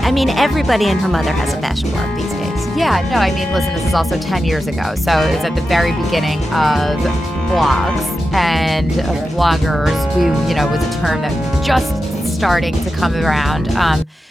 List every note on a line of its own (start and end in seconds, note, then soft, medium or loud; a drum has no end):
0.03 0.22 D#2 loud
0.03 0.23 F3 medium
0.03 0.24 F3 medium
0.03 kick loud
0.03 closed hi-hat medium
0.03 low conga medium
0.03 claves medium
0.03 shekere medium
0.17 high conga medium
0.22 0.36 A#3 medium
0.26 0.37 D#3 loud
0.26 0.47 G3 medium
0.26 kick medium
0.26 snare medium
0.26 closed hi-hat medium
0.26 shekere soft
0.36 0.51 G#3 loud
0.36 high conga medium
0.36 claves medium
0.41 0.60 D#3 medium
0.41 0.60 G#3 medium
0.41 0.60 C#4 medium
0.41 0.60 F4 medium
0.50 0.69 C#2 loud
0.50 0.71 F3 medium
0.50 0.70 F3 medium
0.50 closed hi-hat medium
0.50 shekere medium
0.63 kick medium
0.63 snare medium
0.68 0.83 A#3 medium
0.75 0.95 G3 medium
0.75 closed hi-hat medium
0.75 high conga medium
0.75 shekere soft
0.84 0.96 D#2 medium
0.84 0.99 G#3 loud
0.84 snare soft
0.84 closed hi-hat medium
0.84 claves medium
0.88 1.08 D#3 medium
0.88 1.08 G#3 medium
0.88 1.08 C#4 medium
0.88 1.08 F4 medium
0.99 1.19 F3 medium
0.99 closed hi-hat medium
0.99 shekere medium
1.11 1.49 C#2 medium
1.11 1.32 F3 medium
1.11 kick medium
1.11 snare soft
1.11 high conga medium
1.17 1.32 A#3 loud
1.22 snare medium
1.22 closed hi-hat medium
1.22 high conga medium
1.22 claves medium
1.22 shekere soft
1.32 1.56 D#3 medium
1.32 1.55 G#3 loud
1.32 1.56 G#3 medium
1.32 1.56 C#4 medium
1.32 kick medium
1.32 snare medium
1.32 closed hi-hat soft
1.32 low conga medium
1.36 1.56 F4 medium
1.47 1.57 D#3 medium
1.47 closed hi-hat medium
1.47 claves medium
1.47 shekere loud
1.59 1.80 D#3 medium
1.59 snare soft
1.59 high conga medium
1.71 1.95 C#2 medium
1.71 kick medium
1.71 closed hi-hat soft
1.71 shekere soft
1.82 1.95 D#3 medium
1.82 1.95 G#3 medium
1.82 1.95 C#4 medium
1.82 1.95 F4 medium
1.82 snare medium
1.82 closed hi-hat medium
1.82 low conga medium
1.94 2.23 A#1 medium
1.94 2.15 F3 medium
1.94 2.19 G#3 loud
1.94 kick loud
1.94 closed hi-hat medium
1.94 low conga medium
1.94 claves medium
1.94 shekere medium
2.06 high conga loud
2.19 2.39 G3 medium
2.19 2.90 G#3 loud
2.19 kick medium
2.19 snare medium
2.19 closed hi-hat medium
2.19 shekere soft
2.31 2.50 G2 loud
2.31 2.51 D#3 medium
2.31 2.51 G#3 medium
2.31 2.51 C#4 medium
2.31 2.51 F4 medium
2.31 snare soft
2.31 closed hi-hat medium
2.31 claves medium
2.42 2.64 F3 medium
2.42 closed hi-hat medium
2.42 shekere medium
2.55 2.83 A#1 medium
2.55 kick medium
2.55 snare medium
2.66 2.88 G3 medium
2.66 closed hi-hat soft
2.66 high conga medium
2.66 shekere soft
2.79 2.99 D#3 medium
2.79 2.99 G#3 medium
2.79 2.99 C#4 medium
2.79 2.99 F4 medium
2.79 closed hi-hat medium
2.79 claves medium
2.90 3.00 F2 loud
2.90 3.15 C#4 medium
2.90 closed hi-hat medium
2.90 shekere medium
3.03 3.24 F3 medium
3.03 kick medium
3.03 snare soft
3.03 high conga medium
3.14 3.33 C#2 medium
3.14 4.55 C#4 loud
3.14 snare medium
3.14 closed hi-hat soft
3.14 high conga loud
3.14 claves medium
3.14 shekere soft
3.27 3.47 D#3 medium
3.27 3.47 G#3 medium
3.27 3.47 C#4 medium
3.27 3.47 G4 medium
3.27 kick medium
3.27 snare medium
3.27 closed hi-hat soft
3.27 low conga medium
3.38 snare soft
3.38 closed hi-hat medium
3.38 claves medium
3.38 shekere medium
3.51 3.70 D#2 medium
3.51 3.72 D#3 medium
3.51 high conga medium
3.62 kick medium
3.62 closed hi-hat soft
3.62 shekere soft
3.75 3.84 A#1 medium
3.75 3.87 D#3 medium
3.75 3.87 G#3 medium
3.75 3.87 C#4 medium
3.75 3.87 F4 loud
3.75 snare medium
3.75 high conga medium
3.75 low conga medium
3.87 4.05 D#2 medium
3.87 4.07 F3 medium
3.87 kick loud
3.87 closed hi-hat medium
3.87 low conga medium
3.87 claves medium
3.87 shekere loud
3.99 high conga medium
4.10 4.21 D#3 medium
4.10 4.31 G3 medium
4.10 kick medium
4.10 snare medium
4.10 closed hi-hat medium
4.10 shekere soft
4.24 4.43 D#3 loud
4.24 4.43 G#3 medium
4.24 4.43 C#4 medium
4.24 4.44 F4 loud
4.24 snare soft
4.24 high conga medium
4.24 claves medium
4.34 4.53 C#2 loud
4.34 4.55 F3 medium
4.34 closed hi-hat medium
4.34 shekere medium
4.48 kick medium
4.48 snare medium
4.59 4.80 G3 medium
4.59 closed hi-hat soft
4.59 high conga medium
4.59 shekere soft
4.71 4.80 D#2 medium
4.71 4.91 D#3 medium
4.71 4.91 G#3 medium
4.71 4.91 C#4 medium
4.71 4.91 F4 medium
4.71 closed hi-hat medium
4.71 claves medium
4.82 closed hi-hat medium
4.82 shekere medium
4.96 5.33 C#2 medium
4.96 5.16 F3 medium
4.96 kick medium
5.06 snare medium
5.06 closed hi-hat medium
5.06 high conga medium
5.06 claves medium
5.06 shekere soft
5.17 5.39 D#3 medium
5.17 5.40 G#3 medium
5.17 5.34 A#3 loud
5.17 5.39 C#4 medium
5.17 5.39 F4 medium
5.17 kick medium
5.17 snare medium
5.17 closed hi-hat medium
5.17 low conga medium
5.30 5.41 D#3 loud
5.30 5.47 G#3 loud
5.30 closed hi-hat medium
5.30 claves medium
5.30 shekere medium
5.42 5.64 D#3 medium
5.42 high conga medium
5.49 5.67 F3 medium
5.55 5.79 C#2 medium
5.55 kick medium
5.55 snare soft
5.55 closed hi-hat medium
5.55 shekere soft
5.65 5.80 D#3 medium
5.65 5.83 A#3 loud
5.65 5.80 F4 medium
5.65 closed hi-hat medium
5.65 high conga medium
5.65 low conga medium
5.69 5.80 G#3 medium
5.69 5.80 C#4 medium
5.69 snare medium
5.78 6.07 A#1 loud
5.78 5.99 F3 medium
5.78 5.99 G#3 medium
5.78 kick loud
5.78 closed hi-hat medium
5.78 low conga medium
5.78 claves medium
5.78 shekere medium
5.91 high conga loud
5.98 6.16 F3 medium
6.03 6.23 G3 medium
6.03 kick medium
6.03 snare medium
6.03 closed hi-hat soft
6.03 shekere soft
6.14 6.34 G2 medium
6.14 6.36 D#3 medium
6.14 6.36 G#3 medium
6.14 6.28 A#3 medium
6.14 6.36 C#4 medium
6.14 6.36 F4 medium
6.14 snare soft
6.14 closed hi-hat medium
6.14 claves medium
6.27 6.47 G#3 medium
6.27 closed hi-hat medium
6.27 shekere medium
6.40 6.67 A#1 medium
6.40 kick medium
6.40 snare medium
6.45 6.64 F3 loud
6.50 6.71 G3 medium
6.50 closed hi-hat medium
6.50 high conga medium
6.50 shekere soft
6.62 6.83 D#3 medium
6.62 6.83 G#3 medium
6.62 6.78 A#3 loud
6.62 6.83 C#4 medium
6.62 6.83 F4 medium
6.62 closed hi-hat medium
6.62 claves medium
6.75 6.85 F2 loud
6.75 6.95 G#3 medium
6.75 closed hi-hat medium
6.75 shekere medium
6.87 7.08 F3 medium
6.87 kick medium
6.87 high conga medium
6.93 7.07 F3 loud
6.98 7.17 C#2 medium
6.98 snare medium
6.98 closed hi-hat medium
6.98 high conga loud
6.98 claves medium
6.98 shekere soft
7.08 7.31 D#3 medium
7.08 8.47 F3 loud
7.08 7.31 F4 medium
7.08 kick medium
7.12 7.31 G#3 medium
7.12 7.31 C#4 medium
7.12 snare medium
7.12 closed hi-hat soft
7.12 low conga medium
7.22 closed hi-hat medium
7.22 claves medium
7.22 shekere medium
7.35 7.54 D#2 loud
7.35 7.55 D#3 medium
7.35 high conga medium
7.47 kick medium
7.47 closed hi-hat soft
7.47 shekere soft
7.58 7.67 A#1 loud
7.58 7.71 D#3 medium
7.58 7.71 G#3 medium
7.58 7.71 C#4 medium
7.58 7.71 F4 medium
7.58 snare medium
7.58 low conga medium
7.70 7.89 D#2 loud
7.70 7.91 F3 medium
7.70 kick loud
7.70 snare soft
7.70 closed hi-hat medium
7.70 low conga medium
7.70 claves medium
7.70 shekere loud
7.83 high conga loud
7.94 8.04 D#3 loud
7.94 8.14 G3 medium
7.94 kick medium
7.94 snare medium
7.94 closed hi-hat soft
7.94 shekere soft
8.07 8.27 D#3 loud
8.07 8.27 G#3 medium
8.07 8.27 C#4 medium
8.07 8.27 F4 loud
8.07 high conga medium
8.07 claves medium
8.17 8.36 C#2 medium
8.17 8.38 F3 medium
8.17 closed hi-hat medium
8.17 shekere loud
8.31 kick medium
8.31 snare medium
8.42 8.63 G3 medium
8.42 closed hi-hat soft
8.42 high conga medium
8.42 shekere soft
8.54 8.63 D#2 medium
8.54 8.74 D#3 medium
8.54 8.74 G#3 medium
8.54 8.74 C#4 medium
8.54 8.74 F4 medium
8.54 closed hi-hat medium
8.54 claves medium
8.67 closed hi-hat medium
8.67 shekere medium
8.78 9.15 C#2 medium
8.78 8.99 F3 medium
8.78 kick medium
8.78 high conga medium
8.89 snare medium
8.89 closed hi-hat medium
8.89 high conga loud
8.89 claves medium
8.89 shekere soft
9.03 9.22 D#3 medium
9.03 9.22 G#3 medium
9.03 9.22 C#4 medium
9.03 9.22 F4 loud
9.03 kick medium
9.03 snare medium
9.03 closed hi-hat soft
9.03 low conga medium
9.13 9.23 D#3 medium
9.13 closed hi-hat medium
9.13 high conga medium
9.13 claves medium
9.13 shekere loud
9.25 9.47 D#3 medium
9.25 snare soft
9.25 low conga medium
9.37 9.57 C#2 medium
9.37 kick medium
9.37 closed hi-hat medium
9.37 low conga medium
9.37 shekere soft
9.49 9.60 D#3 medium
9.49 9.60 G#3 medium
9.49 9.60 C#4 medium
9.49 9.60 F4 loud
9.49 snare medium
9.49 closed hi-hat medium
9.49 low conga medium
9.61 9.72 A#1 medium
9.61 9.82 C#3 medium
9.61 9.82 D#3 loud
9.61 9.82 G#3 medium
9.61 9.82 C#4 medium
9.61 9.81 F4 medium
9.61 kick loud
9.61 closed hi-hat medium
9.61 shekere medium
9.74 9.83 A#1 medium
9.85 9.96 A#2 medium
9.85 10.54 C#3 medium
9.85 10.53 C#4 loud
9.85 kick medium
9.85 snare medium
9.85 closed hi-hat medium
9.85 shekere loud
9.98 10.26 C#2 medium
9.98 10.19 D#3 medium
9.98 kick medium
9.98 shekere soft
10.09 10.29 D#3 medium
10.09 10.29 G#3 medium
10.09 10.29 C#4 medium
10.09 10.29 F4 medium
10.09 closed hi-hat medium
10.09 shekere medium
10.21 high conga loud
10.32 10.52 A#1 medium
10.32 10.54 F3 medium
10.32 snare soft
10.32 open hi-hat medium
10.32 high conga medium
10.32 low conga medium
10.32 shekere soft
10.46 snare soft
10.46 closed hi-hat soft
10.46 shekere medium
10.58 10.78 C#3 medium
10.58 10.78 D#3 medium
10.58 11.07 F3 medium
10.58 10.78 G#3 medium
10.58 10.78 C#4 medium
10.58 10.78 F4 medium
10.58 11.08 F4 loud
10.58 kick medium
10.58 closed hi-hat medium
10.58 shekere medium
10.70 11.15 A#1 medium
10.81 kick medium
10.81 snare medium
10.81 closed hi-hat medium
10.81 high conga loud
10.81 shekere loud
10.94 11.14 D#3 medium
10.94 closed hi-hat soft
10.94 shekere medium
11.04 11.25 D#3 medium
11.04 11.32 D#3 medium
11.04 11.26 G#3 medium
11.04 11.26 C#4 medium
11.04 11.33 D#4 loud
11.04 11.26 F4 loud
11.04 closed hi-hat medium
11.04 high conga medium
11.04 low conga medium
11.04 shekere loud
11.28 11.47 A#1 medium
11.28 12.25 C#3 medium
11.28 11.50 F3 medium
11.28 12.26 C#4 medium
11.28 snare soft
11.28 closed hi-hat soft
11.28 high conga medium
11.28 low conga medium
11.28 shekere soft
11.40 snare soft
11.40 closed hi-hat soft
11.40 high conga medium
11.40 shekere soft
11.53 11.63 D#2 loud
11.53 11.74 C#3 medium
11.53 11.73 D#3 medium
11.53 11.73 G#3 medium
11.53 11.73 C#4 medium
11.53 11.73 F4 medium
11.53 kick loud
11.53 closed hi-hat medium
11.53 shekere medium
11.65 11.74 D#2 medium
11.77 11.87 D#3 loud
11.77 kick medium
11.77 snare medium
11.77 closed hi-hat medium
11.77 shekere loud
11.90 12.17 G#2 medium
11.90 12.10 D#3 medium
11.90 kick medium
11.90 shekere soft
12.02 12.21 D#3 loud
12.02 12.22 G#3 medium
12.02 12.22 C#4 medium
12.02 12.21 D#4 loud
12.02 snare soft
12.02 closed hi-hat medium
12.02 shekere loud
12.13 snare soft
12.13 high conga loud
12.24 12.43 D#2 medium
12.24 12.45 F3 medium
12.24 open hi-hat medium
12.24 high conga medium
12.24 low conga medium
12.24 shekere soft
12.37 snare soft
12.37 closed hi-hat soft
12.37 shekere medium
12.49 12.69 C#3 medium
12.49 12.69 D#3 loud
12.49 12.69 G#3 medium
12.49 12.69 C#4 loud
12.49 12.69 F4 loud
12.49 kick medium
12.49 closed hi-hat medium
12.49 shekere medium
12.61 13.06 D#2 medium
12.73 kick medium
12.73 snare medium
12.73 closed hi-hat medium
12.73 high conga loud
12.73 shekere loud
12.86 13.06 D#3 medium
12.86 snare soft
12.86 closed hi-hat soft
12.86 shekere medium
12.97 13.17 D#3 loud
12.97 13.17 G#3 loud
12.97 13.17 C#4 medium
12.97 13.17 G4 loud
12.97 closed hi-hat medium
12.97 high conga medium
12.97 low conga medium
12.97 shekere medium
13.10 kick medium
13.10 closed hi-hat soft
13.20 13.39 C#2 loud
13.20 13.41 F3 medium
13.20 open hi-hat medium
13.20 high conga medium
13.20 low conga medium
13.20 shekere soft
13.34 snare soft
13.34 shekere soft
13.45 13.55 A#1 medium
13.45 13.65 C#3 medium
13.45 13.65 D#3 loud
13.45 13.65 G#3 medium
13.45 13.65 C#4 medium
13.45 13.65 F4 loud
13.45 kick loud
13.45 closed hi-hat medium
13.45 shekere medium
13.56 13.65 A#1 loud
13.56 high conga medium
13.69 13.79 A#2 loud
13.69 kick medium
13.69 snare medium
13.69 closed hi-hat medium
13.69 low conga medium
13.69 shekere loud
13.81 14.02 C#2 medium
13.81 14.01 D#3 medium
13.81 kick medium
13.81 snare soft
13.81 shekere soft
13.93 14.02 D#3 loud
13.93 14.02 G#3 medium
13.93 14.02 C#4 loud
13.93 14.02 F4 loud
13.93 closed hi-hat medium
13.93 shekere loud